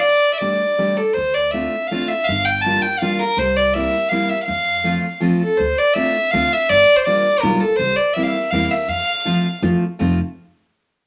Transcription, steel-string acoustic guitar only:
X:1
M:3/4
L:1/8
Q:"Swing" 1/4=163
K:F
V:1 name="Steel-string acoustic guitar"
z2 [G,A,DG] z [G,A,DG] z | z2 [A,CDF] z [A,CDF] z | z2 [G,B,DF] z [G,B,DF] z | z2 [G,B,CE] z [G,B,CE] z |
z2 [F,A,CF] z [F,A,CF] z | z2 [A,CDF] z [A,CDF] z | z2 [G,B,DF] z [G,B,DF] z | z2 [G,B,CE] z [G,B,CE] z |
z2 [F,A,CF] z [F,A,CF] z | [F,A,CF] z4 z |]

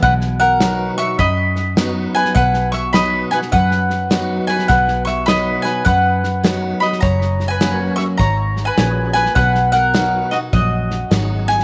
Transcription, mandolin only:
X:1
M:4/4
L:1/16
Q:"Swing" 1/4=103
K:B
V:1 name="Mandolin"
[Bf]2 [Af]4 [ec']2 [db]6 [Bg]2 | [Bf]2 [ec']2 [db]2 [Bg]2 [Bf]6 [Bg]2 | [Bf]2 [ec']2 [db]2 [Bg]2 [Bf]6 [db]2 | [ca]3 [Bg]3 [ec']2 [ca]3 [Bg]3 [Bg]2 |
[Bf]2 [Af]4 [Fd]2 [Fd]6 g2 |]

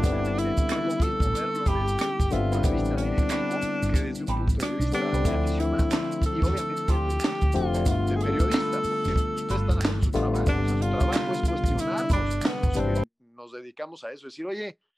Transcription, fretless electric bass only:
X:1
M:4/4
L:1/16
Q:"Swing 16ths" 1/4=92
K:C
V:1 name="Fretless electric bass" clef=bass
G,,,3 z4 A,,, z2 G,,,2 z G,,, G,,,2 | A,,,3 z4 G,,, z2 A,,,2 z B,,, z C,, | D,,3 z4 E,, z2 D,,2 z D,, F,,,2 | G,,,3 z4 F,,, z2 G,,,4 A,,,2 |
G,,,3 z4 A,,, z2 G,,,2 z G,,, G,,,2 |]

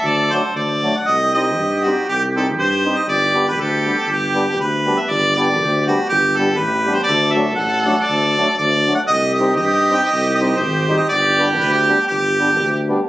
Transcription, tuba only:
X:1
M:2/4
L:1/8
Q:"Swing" 1/4=119
K:G
V:1 name="Tuba" clef=bass
D,,2 D,,2 | C,,2 G,,2 | C,,2 G,,2 | G,,,2 D,,2 |
G,,,2 D,,2 | G,,,2 D,,2 | G,,,2 A,,,2 | D,,2 A,,,2 |
D,,2 D,,2 | C,,2 G,,2 | C,,2 _A,,,2 | G,,,2 D,,2 |
G,,,2 D,,2 |]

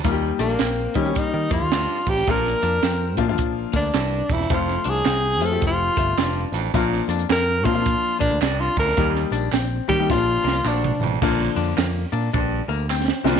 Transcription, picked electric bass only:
X:1
M:4/4
L:1/16
Q:"Swing" 1/4=107
K:Bb
V:1 name="Picked electric bass" clef=bass
E,,2 B,,,2 B,,,2 E,2 z E, F,, E,, D,, z A,,,2 | B,,,2 F,,2 F,,2 B,,2 B,,,2 D,,2 C,,2 =E,,,2 | F,,,2 C,,2 C,,2 F,,2 F,,,2 G,,,2 F,,,2 A,,,2 | B,,,2 F,,2 F,,2 B,,3 z B,,, D,, C,,2 D,,2 |
E,,2 B,,,2 B,,,2 E,2 B,,,2 C,,2 B,,,2 A,,,2 | B,,,2 F,,2 F,,2 B,,2 B,,,2 D,,4 C,,2 |]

